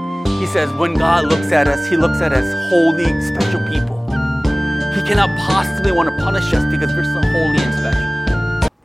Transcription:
Already playing: steel-string acoustic guitar F3 C4 F4 A4, tin whistle C6
0.25 picked electric bass G2, steel-string acoustic guitar G2, tin whistle D6, kick, crash
0.60 steel-string acoustic guitar A#3, closed hi-hat
0.95 picked electric bass D2, steel-string acoustic guitar A#4, tin whistle A6, kick, closed hi-hat
1.24 tin whistle F6
1.30 picked electric bass G2, steel-string acoustic guitar D4, tin whistle G6, snare, closed hi-hat
1.49 tin whistle G6 A6
1.66 steel-string acoustic guitar A#4, tin whistle F6, kick, closed hi-hat
1.70 tin whistle G6
2.00 picked electric bass D2, steel-string acoustic guitar D4, tin whistle F6, closed hi-hat
2.35 steel-string acoustic guitar G2, picked electric bass G2, tin whistle G6, kick, closed hi-hat
2.69 closed hi-hat
3.04 picked electric bass D2, steel-string acoustic guitar A#4, tin whistle A6, kick, closed hi-hat
3.39 picked electric bass G2, steel-string acoustic guitar A2, tin whistle G6, snare, closed hi-hat
3.75 steel-string acoustic guitar A#2, kick, closed hi-hat
4.08 picked electric bass D2, steel-string acoustic guitar C3, closed hi-hat
4.13 tin whistle F6 G6
4.44 picked electric bass D2, steel-string acoustic guitar D3 F3 D4 F4 A4, tin whistle G6, kick, closed hi-hat
4.80 steel-string acoustic guitar D4, closed hi-hat
5.14 picked electric bass A1, steel-string acoustic guitar A4, tin whistle A6, kick, closed hi-hat
5.48 picked electric bass D2, steel-string acoustic guitar F4, tin whistle G6, snare, closed hi-hat
5.84 steel-string acoustic guitar A4, kick, closed hi-hat
6.18 picked electric bass A1, steel-string acoustic guitar F4, tin whistle F6, closed hi-hat
6.53 picked electric bass D2, steel-string acoustic guitar D3, tin whistle G6, kick, closed hi-hat
6.88 steel-string acoustic guitar D4, closed hi-hat
7.23 picked electric bass A1, steel-string acoustic guitar A4, tin whistle A6, kick, closed hi-hat
7.57 picked electric bass D2, steel-string acoustic guitar D4, tin whistle G6, snare, closed hi-hat
7.77 steel-string acoustic guitar F4
7.93 steel-string acoustic guitar A4, kick, closed hi-hat
8.27 picked electric bass A1, steel-string acoustic guitar F4, tin whistle G6, kick, closed hi-hat
8.34 tin whistle F6
8.61 picked electric bass D#2, steel-string acoustic guitar D#3 G3 A#3 D#4 A#4, five-string banjo A#5, tin whistle G6, kick, closed hi-hat, shaker

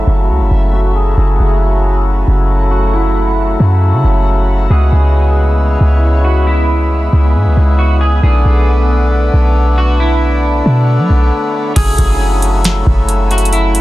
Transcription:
Already playing: harmonium C#3 F#3 A3 E4, synth texture A3 F#4 E5, clean electric guitar E4
0.07 808-style bass F#1
0.29 808-style bass C#2
0.40 808-style bass F#1
0.51 808-style bass F#1
0.73 clean electric guitar F#4
0.95 clean electric guitar G#4
1.17 808-style bass F#1, clean electric guitar G#4, synth texture F#5
1.39 808-style bass F#1
2.28 808-style bass F#1
2.71 clean electric guitar F#4
2.93 clean electric guitar E4
3.60 808-style bass F#2
3.93 808-style bass C#3
4.04 808-style bass F#1
4.70 808-style bass C#2, harmonium G#3 B3, synth texture B3 E4, clean electric guitar G#4
4.92 808-style bass C#2
5.81 808-style bass C#2
6.24 clean electric guitar F#4
6.47 clean electric guitar E4
7.13 808-style bass C#2
7.35 808-style bass G#2
7.46 808-style bass C#2
7.57 808-style bass C#2
7.79 clean electric guitar F#4
8.01 clean electric guitar G#4
8.23 808-style bass B1, harmonium D3 A3 D4, synth texture A3 D4 C#5, clean electric guitar G#4
8.45 808-style bass B1
9.33 808-style bass B1
9.78 clean electric guitar F#4
10.00 clean electric guitar E4
10.66 808-style bass B2
10.99 808-style bass F#3
11.10 808-style bass B1
11.76 808-style bass F#1, harmonium C#3 F#3 A3 E4, synth texture A3 F#4 E5, clean electric guitar G#4, kick, closed hi-hat, crash
11.98 808-style bass F#1, kick, closed hi-hat
12.42 closed hi-hat
12.64 snare, closed hi-hat
12.87 808-style bass F#1, kick
13.09 closed hi-hat
13.31 clean electric guitar F#4, closed hi-hat
13.38 closed hi-hat
13.45 closed hi-hat
13.53 clean electric guitar E4, closed hi-hat
13.75 closed hi-hat

